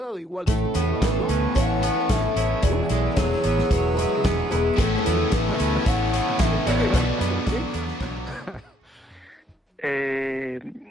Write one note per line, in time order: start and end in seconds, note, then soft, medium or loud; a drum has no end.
0.47 0.64 A1 medium
0.47 1.83 A2 medium
0.47 1.83 A3 medium
0.47 0.74 A4 medium
0.47 1.05 A4 medium
0.47 2.62 B4 medium
0.47 2.62 A5 medium
0.47 2.61 C#6 medium
0.47 kick loud
0.47 closed hi-hat medium
0.74 0.92 E2 medium
0.74 1.83 B3 medium
0.74 1.56 E4 medium
0.74 1.05 B4 medium
0.74 closed hi-hat medium
1.02 1.18 A1 medium
1.02 1.57 E3 medium
1.02 1.29 A4 medium
1.02 2.08 A4 medium
1.02 1.58 B4 loud
1.02 kick loud
1.02 snare loud
1.02 closed hi-hat medium
1.29 1.46 D2 medium
1.29 2.36 B3 medium
1.29 2.08 C#4 medium
1.29 1.55 B4 medium
1.29 closed hi-hat medium
1.55 1.89 A1 medium
1.55 3.16 E3 medium
1.55 2.90 E4 medium
1.55 1.82 C#5 medium
1.55 2.12 F#5 loud
1.55 kick loud
1.55 closed hi-hat medium
1.82 2.91 B3 medium
1.82 2.13 B4 medium
1.82 2.63 C#5 medium
1.82 closed hi-hat medium
2.09 2.26 A1 medium
2.09 2.64 C#4 medium
2.09 2.63 A4 medium
2.09 2.37 A4 medium
2.09 2.63 E5 loud
2.09 kick loud
2.09 snare loud
2.09 closed hi-hat loud
2.36 2.53 A1 medium
2.36 3.44 B3 medium
2.36 3.20 E4 medium
2.36 2.64 C#5 medium
2.36 closed hi-hat medium
2.63 2.79 E1 medium
2.63 3.98 E2 medium
2.63 3.98 E3 medium
2.63 2.90 G#4 medium
2.63 4.78 G#4 medium
2.63 3.17 D5 loud
2.63 4.78 F#5 medium
2.63 4.78 E6 medium
2.63 kick loud
2.63 closed hi-hat medium
2.89 3.07 B1 medium
2.89 3.97 G#3 medium
2.89 3.70 E4 medium
2.89 3.17 A4 medium
2.89 closed hi-hat medium
3.15 3.34 E1 medium
3.15 3.70 F#3 medium
3.15 3.44 G#4 medium
3.15 4.24 G#4 medium
3.15 3.72 C#5 loud
3.15 kick loud
3.15 snare loud
3.15 closed hi-hat medium
3.44 3.61 A1 medium
3.44 4.24 B3 medium
3.44 4.51 B3 medium
3.44 3.71 B4 medium
3.44 closed hi-hat medium
3.59 snare soft
3.70 4.04 E1 medium
3.70 4.79 F#3 medium
3.70 4.79 E4 medium
3.70 4.27 B4 loud
3.70 3.96 C#5 medium
3.70 kick loud
3.70 closed hi-hat medium
3.97 4.79 G#3 medium
3.97 4.51 B4 medium
3.97 4.79 E5 medium
3.97 closed hi-hat medium
4.24 4.42 E1 medium
4.24 4.82 B3 medium
4.24 4.50 G#4 medium
4.24 4.79 G#4 medium
4.24 4.66 G#4 loud
4.24 kick loud
4.24 snare loud
4.24 closed hi-hat medium
4.51 4.69 E1 medium
4.51 4.81 B3 medium
4.51 4.79 E4 medium
4.51 4.78 B4 medium
4.51 closed hi-hat medium
4.76 4.95 A1 medium
4.76 6.91 A2 medium
4.76 6.13 A2 medium
4.76 6.91 E3 medium
4.76 6.13 A3 medium
4.76 6.92 A3 medium
4.76 6.92 C#4 loud
4.76 6.93 E4 loud
4.76 5.06 A4 medium
4.76 5.35 A4 loud
4.76 6.92 C#6 medium
4.76 kick loud
4.76 closed hi-hat medium
4.80 9.05 B4 medium
4.80 6.92 A5 medium
5.05 5.23 E2 medium
5.05 6.11 B3 medium
5.05 5.84 E4 medium
5.05 5.36 B4 medium
5.05 closed hi-hat medium
5.31 5.49 A1 medium
5.31 5.85 E3 medium
5.31 6.39 A4 medium
5.31 5.60 A4 medium
5.31 5.87 B4 loud
5.31 kick loud
5.31 snare loud
5.31 closed hi-hat medium
5.57 5.77 D2 medium
5.57 6.67 B3 medium
5.57 6.38 C#4 medium
5.57 5.86 B4 medium
5.57 closed hi-hat medium
5.85 6.19 A1 medium
5.85 6.94 E3 medium
5.85 6.93 E4 medium
5.85 6.13 C#5 medium
5.85 6.42 F#5 loud
5.85 kick loud
5.85 closed hi-hat medium
6.12 7.20 B3 medium
6.12 6.44 B4 medium
6.12 6.94 C#5 medium
6.12 closed hi-hat medium
6.39 6.56 A1 medium
6.39 6.93 C#4 medium
6.39 6.94 A4 medium
6.39 6.67 A4 medium
6.39 6.68 E5 loud
6.39 kick loud
6.39 snare loud
6.39 closed hi-hat medium
6.66 6.83 A1 medium
6.66 7.75 B3 medium
6.66 6.94 E4 medium
6.66 6.93 C#5 medium
6.66 8.54 D5 loud
6.66 closed hi-hat medium
6.92 7.10 B1 medium
6.92 9.05 B2 loud
6.92 8.28 B2 medium
6.92 9.06 F#3 loud
6.92 9.07 B3 loud
6.92 9.07 D4 loud
6.92 7.20 A4 medium
6.92 9.07 F#5 medium
6.92 9.06 D6 medium
6.92 kick loud
6.92 closed hi-hat loud
7.21 7.37 F#2 medium
7.21 8.26 B3 medium
7.21 7.98 D4 medium
7.21 7.47 B4 medium
7.21 closed hi-hat medium
7.46 7.64 B1 medium
7.46 7.99 F#3 medium
7.46 8.53 F#4 medium
7.46 7.74 A4 medium
7.46 kick loud
7.46 snare loud
7.46 closed hi-hat medium
7.73 7.91 E2 medium
7.73 8.81 B3 medium
7.73 8.52 D4 medium
7.73 8.00 B4 medium
7.73 closed hi-hat medium
7.88 snare soft
8.00 8.33 B1 medium
8.00 9.08 F#3 medium
8.00 9.07 D4 medium
8.00 8.27 C#5 medium
8.00 kick loud
8.00 snare medium
8.27 9.08 B3 medium
8.27 8.54 B4 medium
8.27 9.08 D5 medium
8.27 high tom medium
8.41 high tom medium
8.53 8.71 B1 medium
8.53 9.07 D4 medium
8.53 9.08 F#4 medium
8.53 8.81 A4 medium
8.53 kick loud
8.53 mid tom medium
8.79 8.98 B1 medium
8.79 9.08 B3 medium
8.79 9.07 F#4 medium
8.79 9.08 B4 medium
8.79 floor tom medium
8.94 floor tom medium